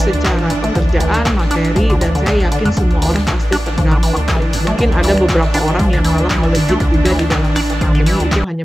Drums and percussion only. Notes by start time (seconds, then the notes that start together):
0.00 closed hi-hat
0.13 closed hi-hat
0.24 kick, snare, clap, closed hi-hat
0.39 closed hi-hat
0.50 closed hi-hat
0.64 closed hi-hat
0.75 kick, closed hi-hat
0.89 closed hi-hat
1.00 closed hi-hat
1.14 closed hi-hat
1.25 kick, snare, clap, closed hi-hat
1.39 snare, closed hi-hat
1.50 snare, closed hi-hat
1.65 closed hi-hat
1.76 kick, closed hi-hat
1.90 closed hi-hat
2.01 closed hi-hat
2.15 closed hi-hat
2.26 kick, snare, clap, closed hi-hat
2.40 closed hi-hat
2.52 closed hi-hat
2.65 closed hi-hat
2.77 kick, closed hi-hat
2.91 closed hi-hat
3.02 open hi-hat
3.16 finger snap, snare, closed hi-hat
3.27 kick, snare, clap, closed hi-hat
3.41 closed hi-hat
3.52 finger snap, closed hi-hat, open hi-hat
3.66 snare, closed hi-hat
3.78 kick, closed hi-hat
3.91 closed hi-hat
4.03 closed hi-hat, open hi-hat
4.17 closed hi-hat
4.28 kick, snare, clap, closed hi-hat
4.42 closed hi-hat
4.53 closed hi-hat, open hi-hat
4.67 finger snap, closed hi-hat
4.79 kick, closed hi-hat
4.92 closed hi-hat
5.03 closed hi-hat, open hi-hat
5.18 finger snap
5.28 kick, snare, clap, closed hi-hat
5.42 snare, closed hi-hat
5.54 closed hi-hat, open hi-hat
5.68 closed hi-hat
5.79 kick, closed hi-hat
5.93 closed hi-hat
6.04 closed hi-hat, open hi-hat
6.18 closed hi-hat
6.30 kick, snare, clap, closed hi-hat
6.43 closed hi-hat
6.55 closed hi-hat, open hi-hat
6.69 closed hi-hat
6.80 kick, closed hi-hat
6.94 closed hi-hat
7.05 open hi-hat
7.19 finger snap, snare, closed hi-hat
7.30 kick, snare, clap, closed hi-hat
7.44 closed hi-hat
7.55 finger snap, closed hi-hat, open hi-hat
7.70 snare, closed hi-hat
7.81 kick, closed hi-hat
7.95 closed hi-hat
8.06 closed hi-hat, open hi-hat
8.20 closed hi-hat
8.31 kick, snare, clap, closed hi-hat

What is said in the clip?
secara pekerjaan, materi, dan saya yakin semua orang pasti terdampak ya. Mungkin ada beberapa orang yang malah melejit juga di dalam masa pandemi, itu hanya